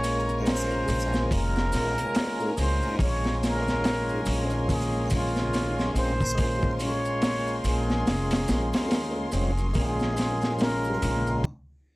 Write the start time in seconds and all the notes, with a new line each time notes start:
Already playing: A#1 G#3 A#3 C#4 F4 A#4 C#5 G#5 A#5
0.03 A#3, open hi-hat, maracas
0.29 maracas
0.46 C#4 C5, snare, open hi-hat, maracas
0.71 maracas
0.88 A#1 A#3, open hi-hat, maracas
1.13 snare, maracas
1.30 F1 A#3 A#4, kick, open hi-hat, maracas
1.56 snare, maracas
1.72 A#1 C#4, snare, open hi-hat, maracas
1.98 closed hi-hat, triangle, maracas
2.15 A#3, snare, open hi-hat, maracas
2.40 maracas
2.57 C#2 G#3 A#3 C#4 C5, open hi-hat, maracas
2.61 F4
2.82 maracas
2.97 A#1 G#3 C#4 C#5 C6, kick, open hi-hat, maracas
3.02 C#4 F4 C#5
3.24 snare, maracas
3.42 A#3 A#4, snare, open hi-hat, maracas
3.68 snare, maracas
3.84 A#3, snare, open hi-hat, maracas
4.09 maracas
4.26 A#1 C#4, open hi-hat, maracas
4.50 maracas
4.69 A#3 G#4, kick, open hi-hat, maracas
4.93 maracas
5.10 A#3 F4, kick, open hi-hat, maracas
5.36 snare, maracas
5.53 C#4, snare, open hi-hat, maracas
5.79 snare, maracas
5.94 A#1 G#3 A#3 C4 C#4 F4 C5, open hi-hat, maracas
6.21 kick, maracas
6.35 G#3 A#3 A#4, kick, open hi-hat, maracas
6.39 C#4 F4, triangle
6.62 kick, maracas
6.80 C#4 C#5, open hi-hat, maracas
7.05 maracas
7.22 A#3, snare, open hi-hat, maracas
7.47 maracas
7.64 A#1 A#3 G#4, open hi-hat, maracas
7.90 snare, maracas
8.06 F1 C#4, snare, open hi-hat, maracas
8.31 snare, open hi-hat, maracas
8.48 A#1 A#3, snare, open hi-hat, maracas
8.72 snare, open hi-hat, triangle, maracas
8.90 A#3, snare, open hi-hat, maracas
9.15 maracas
9.32 F1 G#3 C4 C#4, open hi-hat, maracas
9.36 F4
9.58 maracas
9.73 A#1 G#3 A#3 A#4, kick, open hi-hat, maracas
9.77 C#4 F4 G#4
9.99 snare, maracas
10.17 A#3, snare, open hi-hat, maracas
10.42 snare, maracas
10.59 C#4 A#4, snare, open hi-hat, maracas
10.85 maracas
11.02 A#1 A#3, open hi-hat, maracas
11.27 maracas